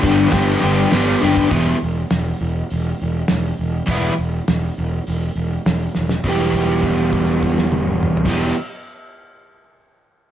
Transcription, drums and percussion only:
0.03 kick medium
0.32 kick loud
0.32 snare loud
0.32 crash medium
0.91 snare loud
0.91 crash medium
1.37 kick medium
1.51 kick loud
1.51 open hi-hat medium
2.10 snare loud
2.10 open hi-hat medium
2.70 open hi-hat medium
3.28 snare loud
3.28 open hi-hat medium
3.88 kick loud
3.88 open hi-hat medium
4.48 snare loud
4.48 open hi-hat medium
5.07 open hi-hat medium
5.66 snare loud
5.66 open hi-hat medium
5.95 snare medium
6.09 snare medium
6.24 kick loud
6.24 crash medium
6.54 kick medium
6.54 crash soft
6.68 crash soft
6.83 kick medium
6.83 crash soft
6.97 crash soft
7.13 kick medium
7.13 crash soft
7.27 crash soft
7.43 kick medium
7.43 crash soft
7.58 snare medium
7.72 high tom medium
7.87 mid tom medium
8.03 mid tom loud
8.17 floor tom loud
8.26 kick loud
8.26 snare loud
8.26 crash loud

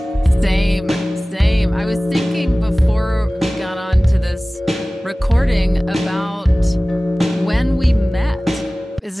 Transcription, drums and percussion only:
0.26 kick loud
0.89 snare loud
1.40 kick medium
2.15 snare loud
2.78 kick loud
3.41 snare loud
3.93 kick medium
4.04 kick loud
4.68 snare loud
5.31 kick loud
5.94 snare loud
6.46 kick medium
7.20 snare loud
7.84 kick loud
8.47 snare loud

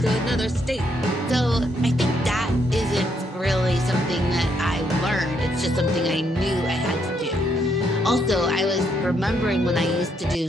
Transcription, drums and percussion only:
0.06 snare loud
0.06 open hi-hat medium
0.31 kick medium
0.31 open hi-hat soft
0.55 kick loud
0.55 open hi-hat medium
0.79 kick medium
0.79 open hi-hat medium
1.03 snare loud
1.03 open hi-hat medium
1.28 open hi-hat medium
1.52 kick loud
1.52 open hi-hat medium
1.76 snare soft
1.76 open hi-hat medium
2.00 snare loud
2.00 open hi-hat medium
2.24 kick medium
2.24 open hi-hat soft
2.48 kick medium
2.48 open hi-hat medium
2.72 kick medium
2.72 open hi-hat medium
2.97 snare loud
2.97 open hi-hat medium
3.20 open hi-hat medium
3.45 kick loud
3.45 open hi-hat medium
3.69 kick medium
3.69 snare soft
3.69 open hi-hat medium
3.93 snare loud
3.93 open hi-hat medium
4.17 kick medium
4.17 open hi-hat medium
4.41 kick loud
4.41 open hi-hat medium
4.65 kick medium
4.65 open hi-hat medium
4.90 snare loud
4.90 open hi-hat medium
5.14 open hi-hat medium
5.39 kick medium
5.39 open hi-hat soft
5.88 snare loud
5.88 open hi-hat soft
6.36 kick medium
6.36 open hi-hat soft
6.84 snare medium
6.84 open hi-hat medium
7.33 kick medium
7.33 open hi-hat medium
7.57 snare soft
7.81 snare medium
7.81 open hi-hat soft
8.18 snare soft
8.30 kick medium
8.30 open hi-hat soft
8.78 snare loud
8.78 open hi-hat soft
9.27 kick medium
9.27 open hi-hat soft
9.75 snare loud
9.75 open hi-hat soft
10.24 kick medium
10.24 open hi-hat soft

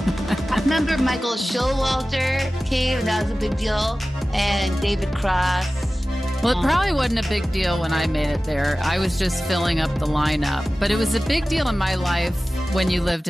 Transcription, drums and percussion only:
0.09 snare medium
0.19 snare medium
0.19 closed hi-hat medium
0.29 snare medium
0.39 kick loud
0.39 snare medium
0.39 closed hi-hat medium
0.50 snare medium
0.59 snare loud
0.59 open hi-hat medium
0.70 snare medium
0.79 kick loud
0.79 snare loud
0.79 closed hi-hat medium
0.90 snare medium
0.99 snare loud
0.99 closed hi-hat medium
1.10 snare medium
1.40 high tom medium
1.50 snare medium
1.60 kick loud
1.60 closed hi-hat medium
1.60 crash loud
1.80 closed hi-hat medium
1.91 kick loud
2.00 closed hi-hat medium
2.20 closed hi-hat medium
2.20 open hi-hat medium
2.27 closed hi-hat medium
2.40 clap loud
2.40 closed hi-hat medium
2.60 kick loud
2.60 closed hi-hat medium
2.81 closed hi-hat medium
3.01 closed hi-hat medium
3.06 closed hi-hat medium
3.11 closed hi-hat medium
3.16 closed hi-hat medium
3.21 kick loud
3.21 closed hi-hat medium
3.41 closed hi-hat medium
3.52 kick loud
3.61 closed hi-hat medium
3.81 kick medium
3.81 closed hi-hat medium
3.81 open hi-hat medium
3.88 closed hi-hat medium
4.01 clap loud
4.01 closed hi-hat medium
4.21 kick loud
4.21 closed hi-hat medium
4.42 closed hi-hat medium
4.62 closed hi-hat medium
4.67 closed hi-hat medium
4.72 closed hi-hat soft
4.77 closed hi-hat medium
4.82 kick loud
4.82 closed hi-hat medium
5.02 closed hi-hat medium
5.13 kick loud
5.22 closed hi-hat medium
5.42 closed hi-hat medium
5.42 open hi-hat medium
5.49 closed hi-hat medium
5.63 clap loud
5.63 closed hi-hat medium
5.83 kick loud
5.83 closed hi-hat medium
6.03 closed hi-hat medium
6.23 closed hi-hat soft
6.28 closed hi-hat medium
6.34 closed hi-hat soft
6.38 closed hi-hat medium
6.43 kick loud
6.43 closed hi-hat medium
6.63 closed hi-hat medium
6.74 kick loud
6.83 closed hi-hat medium
7.03 kick medium
7.03 closed hi-hat medium
7.03 open hi-hat medium
7.10 closed hi-hat medium
7.24 clap loud
7.24 closed hi-hat medium
7.44 kick loud
7.44 closed hi-hat medium
7.64 closed hi-hat medium
7.84 closed hi-hat soft
7.89 closed hi-hat medium
7.95 closed hi-hat soft
7.99 closed hi-hat medium
8.04 kick loud
8.04 closed hi-hat medium
8.24 closed hi-hat medium
8.35 kick loud
8.44 closed hi-hat medium
8.64 closed hi-hat medium
8.64 open hi-hat medium
8.71 closed hi-hat medium
8.85 clap loud
8.85 closed hi-hat medium
9.05 kick loud
9.05 closed hi-hat medium
9.25 closed hi-hat medium
9.45 closed hi-hat soft
9.50 closed hi-hat medium
9.56 closed hi-hat soft
9.60 closed hi-hat medium
9.65 kick loud
9.65 closed hi-hat medium
9.85 closed hi-hat medium
9.96 kick loud
10.05 closed hi-hat medium
10.26 kick medium
10.26 closed hi-hat medium
10.26 open hi-hat loud
10.32 closed hi-hat medium
10.46 clap loud
10.46 closed hi-hat medium
10.66 kick loud
10.66 closed hi-hat medium
10.86 closed hi-hat medium
11.06 closed hi-hat soft
11.11 closed hi-hat medium
11.17 closed hi-hat soft
11.21 closed hi-hat medium
11.26 kick loud
11.26 closed hi-hat medium
11.46 closed hi-hat medium
11.57 kick loud
11.66 closed hi-hat medium
11.87 closed hi-hat medium
11.87 open hi-hat loud
11.93 closed hi-hat medium
12.07 clap loud
12.07 closed hi-hat medium
12.27 kick loud
12.27 closed hi-hat medium
12.47 closed hi-hat medium
12.67 closed hi-hat medium
12.72 closed hi-hat medium
12.78 closed hi-hat soft
12.83 closed hi-hat medium
12.87 kick loud
12.87 closed hi-hat medium
13.07 closed hi-hat medium

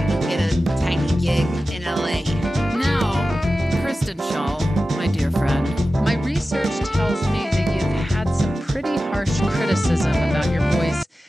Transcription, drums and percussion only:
0.08 snare soft
0.08 closed hi-hat soft
0.08 high conga medium
0.08 shekere soft
0.21 snare soft
0.21 open hi-hat medium
0.21 low conga medium
0.21 shekere medium
0.38 shekere soft
0.50 kick medium
0.50 closed hi-hat medium
0.50 shekere medium
0.66 snare soft
0.66 high conga loud
0.66 shekere soft
0.80 kick medium
0.80 closed hi-hat medium
0.80 shekere medium
0.96 snare soft
0.96 shekere soft
1.08 kick medium
1.08 closed hi-hat medium
1.08 shekere medium
1.25 shekere soft
1.36 open hi-hat medium
1.36 high conga medium
1.36 low conga medium
1.36 shekere medium
1.54 snare soft
1.54 closed hi-hat soft
1.54 shekere soft
1.66 closed hi-hat medium
1.66 shekere medium
1.83 shekere soft
1.96 closed hi-hat medium
1.96 high conga medium
1.96 shekere medium
2.13 kick medium
2.13 shekere soft
2.25 closed hi-hat medium
2.25 shekere medium
2.42 kick medium
2.42 snare soft
2.42 high conga medium
2.42 shekere soft
2.54 snare soft
2.54 closed hi-hat soft
2.54 low conga medium
2.54 shekere medium
2.70 shekere soft
2.83 kick medium
2.83 closed hi-hat medium
2.83 shekere medium
2.99 closed hi-hat soft
2.99 high conga loud
2.99 shekere soft
3.12 kick medium
3.12 closed hi-hat soft
3.12 shekere medium
3.29 shekere soft
3.42 kick medium
3.42 closed hi-hat medium
3.42 shekere medium
3.58 closed hi-hat soft
3.58 shekere soft
3.71 closed hi-hat soft
3.71 high conga medium
3.71 low conga medium
3.71 shekere medium
3.88 closed hi-hat soft
3.88 shekere soft
4.01 kick medium
4.01 closed hi-hat medium
4.01 low conga medium
4.01 shekere medium
4.18 closed hi-hat soft
4.18 shekere soft
4.30 closed hi-hat medium
4.30 high conga medium
4.30 shekere medium
4.47 kick medium
4.47 snare soft
4.47 closed hi-hat soft
4.47 shekere soft
4.60 closed hi-hat medium
4.60 shekere medium
4.76 closed hi-hat soft
4.76 high conga medium
4.76 shekere soft
4.89 open hi-hat medium
4.89 low conga medium
4.89 shekere medium
5.06 high conga medium
5.06 shekere soft
5.18 kick medium
5.18 closed hi-hat medium
5.18 shekere medium
5.36 high conga medium
5.36 shekere soft
5.48 kick medium
5.48 snare soft
5.48 closed hi-hat medium
5.48 shekere medium
5.65 snare soft
5.65 shekere soft
5.77 kick medium
5.77 closed hi-hat medium
5.77 shekere medium
5.94 shekere soft
6.06 closed hi-hat medium
6.06 high conga medium
6.06 low conga medium
6.06 shekere medium
6.23 closed hi-hat soft
6.23 shekere soft
6.35 kick medium
6.35 closed hi-hat medium
6.35 low conga medium
6.35 shekere medium
6.51 high conga medium
6.51 shekere soft
6.64 closed hi-hat medium
6.64 high conga medium
6.64 shekere medium
6.81 kick medium
6.81 snare soft
6.81 shekere soft
6.93 closed hi-hat medium
6.93 shekere medium
7.09 high conga medium
7.09 shekere soft
7.22 open hi-hat medium
7.22 low conga medium
7.22 shekere medium
7.39 shekere soft
7.52 kick loud
7.52 shekere loud
7.67 closed hi-hat soft
7.67 high conga medium
7.67 shekere soft
7.79 kick medium
7.79 closed hi-hat medium
7.79 shekere medium
7.97 shekere soft
8.09 kick medium
8.09 closed hi-hat medium
8.09 shekere medium
8.26 closed hi-hat soft
8.26 shekere soft
8.39 closed hi-hat soft
8.39 high conga medium
8.39 low conga medium
8.39 shekere medium
8.55 closed hi-hat soft
8.55 shekere soft
8.68 kick medium
8.68 closed hi-hat medium
8.68 low conga medium
8.68 shekere medium
8.85 closed hi-hat soft
8.85 shekere soft
8.97 closed hi-hat medium
8.97 high conga medium
8.97 shekere medium
9.14 kick medium
9.14 closed hi-hat soft
9.14 shekere soft
9.26 closed hi-hat medium
9.26 shekere medium
9.42 closed hi-hat soft
9.42 high conga medium
9.42 shekere soft
9.54 open hi-hat medium
9.54 low conga medium
9.54 shekere medium
9.71 high conga medium
9.71 shekere soft
9.83 kick loud
9.83 closed hi-hat medium
9.83 low conga medium
9.83 shekere medium
10.00 high conga loud
10.00 shekere soft
10.13 kick medium
10.13 closed hi-hat medium
10.13 shekere medium
10.29 shekere soft
10.42 kick medium
10.42 closed hi-hat medium
10.42 shekere loud
10.59 shekere soft
10.71 open hi-hat medium
10.71 high conga medium
10.71 low conga medium
10.71 shekere medium
10.88 closed hi-hat soft
10.88 shekere soft

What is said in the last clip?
and you get a tiny gig in LA. Now, Kristen Schaal, my dear friend, my research tells me that you've had some pretty harsh criticism about your voice,